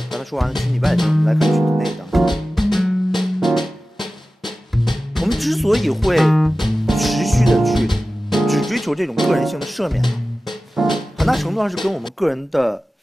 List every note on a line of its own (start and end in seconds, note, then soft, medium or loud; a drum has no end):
0.11 brush sweep medium
0.11 snare medium
0.41 0.54 C#3 loud
0.55 0.83 B2 medium
0.55 snare medium
0.84 1.02 F3 loud
0.84 snare soft
0.98 1.72 D#3 medium
0.98 brush sweep medium
0.98 snare medium
1.41 1.84 D#3 medium
1.41 1.84 G#3 medium
1.41 1.84 A#3 medium
1.41 1.85 B3 soft
1.41 1.85 F#4 medium
1.41 snare medium
1.84 brush sweep medium
1.84 snare soft
2.12 2.26 D#3 medium
2.12 2.28 F3 loud
2.12 2.26 F#3 medium
2.12 2.26 A#3 medium
2.12 2.26 C#4 medium
2.12 2.26 F4 medium
2.27 2.57 D#3 medium
2.27 snare medium
2.57 2.74 G#3 loud
2.57 snare soft
2.71 3.44 F#3 medium
2.71 brush sweep medium
2.71 snare medium
3.14 snare medium
3.42 3.55 D#3 medium
3.42 3.55 F#3 soft
3.42 3.55 A#3 medium
3.42 3.55 C#4 medium
3.42 3.56 F4 medium
3.42 snare soft
3.56 brush sweep medium
3.56 snare medium
3.99 snare medium
4.44 brush sweep medium
4.44 snare soft
4.73 4.86 A#2 medium
4.87 5.16 C#3 medium
4.87 snare medium
5.15 5.30 F3 loud
5.15 snare soft
5.30 5.59 D#3 medium
5.30 brush sweep soft
5.30 snare medium
5.60 5.73 F#2 medium
5.73 6.01 A2 medium
5.73 snare medium
6.02 6.18 C#3 medium
6.02 snare soft
6.16 6.44 D#3 loud
6.16 brush sweep medium
6.16 snare soft
6.45 6.59 F#2 medium
6.59 6.88 A2 medium
6.59 snare medium
6.88 7.02 C#3 medium
6.88 7.42 D3 medium
6.88 7.43 F3 soft
6.88 7.43 G#3 soft
6.88 7.43 A#3 soft
6.88 7.43 F4 medium
6.88 snare soft
7.03 7.32 D3 loud
7.03 brush sweep medium
7.03 snare soft
7.32 7.46 B2 medium
7.46 7.74 A#2 medium
7.46 7.72 D3 medium
7.46 7.72 F3 soft
7.46 7.72 G#3 soft
7.46 7.72 A#3 medium
7.46 7.72 F4 medium
7.46 snare medium
7.75 7.88 A2 medium
7.75 snare soft
7.89 8.30 G#2 medium
7.89 brush sweep medium
7.89 snare medium
8.32 8.58 D3 medium
8.32 8.58 F3 soft
8.32 8.58 G#3 soft
8.32 8.59 A#3 soft
8.32 8.59 G#4 medium
8.32 snare medium
8.62 snare soft
8.75 brush sweep medium
8.75 snare medium
9.17 9.43 D#3 medium
9.17 9.44 F#3 medium
9.17 9.44 A#3 soft
9.17 9.44 C#4 soft
9.17 9.44 F4 medium
9.17 snare medium
9.61 brush sweep medium
9.61 snare medium
9.91 10.07 B2 medium
10.03 10.34 A#2 medium
10.03 snare medium
10.47 brush sweep medium
10.47 snare medium
10.77 10.89 D3 medium
10.77 10.89 F3 medium
10.77 10.90 G#3 medium
10.77 10.90 A#3 medium
10.77 10.90 F4 medium
10.89 snare medium
11.18 11.33 D#3 loud
11.18 snare soft
11.33 11.52 D3 loud
11.33 brush sweep medium
11.33 snare medium
11.77 snare medium
12.05 snare soft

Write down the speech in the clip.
刚才说完了群体外的彰显，我们来看群体内的彰显。我们之所以会持续的去只追求这种个人性的赦免呢，很大程度上是跟我们个人的